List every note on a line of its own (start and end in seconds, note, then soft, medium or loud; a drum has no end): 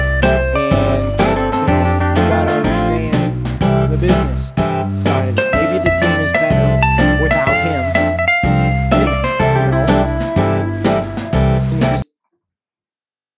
0.00 0.52 C2 medium
0.00 0.23 D5 medium
0.22 0.34 C3 medium
0.22 0.35 E3 medium
0.22 0.35 G3 medium
0.22 0.35 C4 medium
0.22 0.35 E4 medium
0.22 0.35 A4 medium
0.22 0.56 C5 medium
0.22 snare medium
0.22 hi-hat pedal soft
0.56 1.48 D5 medium
0.70 1.48 G1 medium
0.70 0.93 C3 medium
0.70 0.94 E3 medium
0.70 0.94 G3 medium
0.70 0.94 C4 medium
0.70 0.94 E4 medium
0.70 0.94 A4 medium
0.70 brush sweep soft
0.70 kick soft
1.18 1.31 C3 medium
1.18 1.31 E3 medium
1.18 1.31 G3 medium
1.18 1.35 C4 medium
1.18 1.31 C4 medium
1.18 1.32 E4 medium
1.18 1.32 A4 medium
1.18 1.35 A4 medium
1.18 snare medium
1.18 hi-hat pedal medium
1.36 1.51 C4 medium
1.36 1.52 A4 medium
1.52 1.67 C4 medium
1.52 1.68 A4 medium
1.52 snare soft
1.67 2.45 F2 medium
1.67 1.90 F3 medium
1.67 1.90 C4 medium
1.67 1.90 D4 medium
1.67 1.84 D4 medium
1.67 1.84 G4 medium
1.67 1.91 A4 medium
1.67 brush sweep soft
1.67 kick soft
1.85 1.99 D4 medium
1.85 2.00 G4 medium
2.00 2.15 D4 medium
2.00 2.16 G4 medium
2.15 2.28 F3 medium
2.15 2.30 A3 medium
2.15 2.28 C4 medium
2.15 2.28 D4 medium
2.15 2.30 F4 medium
2.15 2.28 A4 medium
2.15 snare medium
2.15 hi-hat pedal soft
2.31 2.46 A3 medium
2.31 2.46 F4 medium
2.47 2.63 A3 medium
2.47 2.63 F4 medium
2.47 snare soft
2.64 3.05 A1 medium
2.64 2.87 F3 medium
2.64 2.87 C4 medium
2.64 2.87 D4 medium
2.64 2.96 F4 medium
2.64 2.87 A4 medium
2.64 brush sweep soft
2.64 kick soft
3.12 3.53 B1 medium
3.12 3.25 F3 medium
3.12 3.25 C4 medium
3.12 3.25 D4 medium
3.12 3.25 A4 medium
3.12 snare medium
3.12 hi-hat pedal medium
3.45 snare soft
3.61 4.38 C2 medium
3.61 3.83 C3 medium
3.61 3.84 E3 medium
3.61 3.84 G3 medium
3.61 3.84 C4 medium
3.61 3.84 E4 medium
3.61 3.84 A4 medium
3.61 brush sweep medium
3.61 kick soft
4.08 4.21 C3 medium
4.08 4.21 E3 medium
4.08 4.21 G3 medium
4.08 4.21 C4 medium
4.08 4.21 E4 medium
4.08 4.21 A4 medium
4.08 snare medium
4.08 hi-hat pedal medium
4.57 5.35 G2 medium
4.57 4.80 C3 medium
4.57 4.80 E3 medium
4.57 4.80 G3 medium
4.57 4.80 C4 medium
4.57 4.80 E4 medium
4.57 4.81 A4 medium
4.57 brush sweep soft
4.57 kick soft
5.05 5.18 C3 medium
5.05 5.18 E3 medium
5.05 5.18 G3 medium
5.05 5.18 C4 medium
5.05 5.18 E4 medium
5.05 5.18 A4 medium
5.05 snare medium
5.05 hi-hat pedal medium
5.38 5.54 C5 medium
5.38 snare soft
5.53 6.31 F2 medium
5.53 5.76 F3 medium
5.53 5.76 C4 medium
5.53 5.77 D4 medium
5.53 5.77 A4 medium
5.53 5.85 E5 loud
5.53 brush sweep soft
5.53 kick soft
5.86 6.02 E5 medium
5.86 kick medium
6.02 6.14 F3 medium
6.02 6.14 C4 medium
6.02 6.15 D4 medium
6.02 6.15 A4 medium
6.02 6.35 D5 medium
6.02 snare medium
6.02 hi-hat pedal medium
6.34 6.84 E5 medium
6.34 snare medium
6.50 7.28 C2 medium
6.50 6.73 F3 medium
6.50 6.73 C4 medium
6.50 6.74 D4 medium
6.50 6.74 A4 medium
6.50 brush sweep soft
6.50 kick soft
6.83 6.99 A5 loud
6.98 7.11 F3 medium
6.98 7.11 C4 medium
6.98 7.11 D4 medium
6.98 7.11 A4 medium
6.98 7.32 D5 medium
6.98 snare medium
6.98 hi-hat pedal medium
7.31 7.46 E5 medium
7.31 snare soft
7.47 8.24 F2 medium
7.47 7.70 F3 medium
7.47 7.70 C4 medium
7.47 7.70 D4 medium
7.47 7.70 A4 medium
7.47 7.84 F5 loud
7.47 brush sweep medium
7.47 kick soft
7.84 7.95 E5 loud
7.95 8.07 F3 medium
7.95 8.07 C4 medium
7.95 8.08 D4 medium
7.95 8.08 A4 medium
7.95 8.17 E5 medium
7.95 snare medium
7.95 hi-hat pedal medium
8.19 8.27 E5 medium
8.28 9.20 F5 medium
8.43 9.21 C2 medium
8.43 8.66 F3 medium
8.43 8.67 C4 medium
8.43 8.67 D4 medium
8.43 8.67 A4 medium
8.43 brush sweep soft
8.43 kick soft
8.91 9.03 F3 medium
8.91 9.04 C4 medium
8.91 9.04 D4 medium
8.91 9.04 A4 medium
8.91 9.06 E5 medium
8.91 snare medium
8.91 hi-hat pedal medium
9.07 9.23 D5 medium
9.24 9.39 C5 medium
9.24 snare soft
9.40 10.17 C2 medium
9.40 9.63 C3 medium
9.40 9.63 E3 medium
9.40 9.63 G3 medium
9.40 9.63 C4 medium
9.40 9.63 E4 medium
9.40 9.55 A4 medium
9.40 9.63 A4 medium
9.40 brush sweep medium
9.40 kick soft
9.56 9.71 G4 medium
9.72 9.88 E4 medium
9.87 10.00 C3 medium
9.87 10.00 E3 medium
9.87 10.00 G3 medium
9.87 10.00 C4 medium
9.87 10.04 D4 medium
9.87 10.00 E4 medium
9.87 10.01 A4 medium
9.87 snare medium
9.87 hi-hat pedal medium
10.05 11.45 E4 medium
10.20 snare soft
10.36 11.14 G1 medium
10.36 10.59 C3 medium
10.36 10.60 E3 medium
10.36 10.60 G3 medium
10.36 10.60 C4 medium
10.36 10.60 E4 medium
10.36 10.60 A4 medium
10.36 brush sweep soft
10.36 kick soft
10.84 10.97 C3 medium
10.84 10.97 E3 medium
10.84 10.97 G3 medium
10.84 10.97 C4 medium
10.84 10.97 E4 medium
10.84 10.97 A4 medium
10.84 snare medium
10.84 hi-hat pedal medium
11.17 snare soft
11.33 12.02 C2 medium
11.33 11.56 C3 medium
11.33 11.56 E3 medium
11.33 11.56 G3 medium
11.33 11.56 C4 medium
11.33 11.56 E4 medium
11.33 11.56 A4 medium
11.33 brush sweep medium
11.33 kick soft
11.81 11.94 C3 medium
11.81 11.94 E3 medium
11.81 11.94 G3 medium
11.81 11.94 C4 medium
11.81 11.94 E4 medium
11.81 11.94 A4 medium
11.81 snare medium
11.81 hi-hat pedal medium